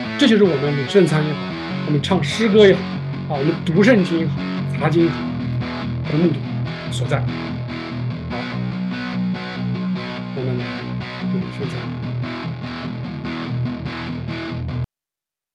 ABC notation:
X:1
M:4/4
L:1/8
Q:1/4=145
K:Elyd
V:1 name="Distorted electric guitar" clef=bass
[=A,,=A,] z [F,,F,] [B,,B,] [F,F] [F,,F,]2 [E,,E,] | [F,,C,F,] [F,,C,] [F,,C,] [F,,C,F,] [F,,C,] [F,,C,F,] [F,,C,] [F,,C,] | [F,,C,F,] [F,,C,] [F,,C,] [F,,C,F,] [F,,C,] [F,,C,F,] [F,,C,] [F,,C,] | [E,,B,,E,] [E,,B,,] [E,,B,,] [E,,B,,E,] [E,,B,,] [E,,B,,E,] [E,,B,,] [E,,B,,] |
[E,,B,,E,] [E,,B,,] [E,,B,,] [E,,B,,E,] [E,,B,,] [E,,B,,E,] [E,,B,,] [E,,B,,] | [B,,F,B,] [B,,F,] [B,,F,] [B,,F,B,] [B,,F,] [B,,F,B,] [B,,F,] [B,,F,] | [B,,F,B,] [B,,F,] [B,,F,] [B,,F,B,] [B,,F,] [B,,F,B,] [B,,F,] [B,,F,] | [E,,B,,E,] [E,,B,,] [E,,B,,] [E,,B,,E,] [E,,B,,] [E,,B,,E,] [E,,B,,] [E,,B,,] |
[E,,B,,E,] [E,,B,,] [E,,B,,] [E,,B,,E,] [E,,B,,] [E,,B,,E,] [E,,B,,] [E,,B,,] |]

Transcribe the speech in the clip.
这就是我们领圣餐也好，我们唱诗歌也好，啊，我们读圣经也好，查经也好，它的目的所在。好，我们来点圣餐。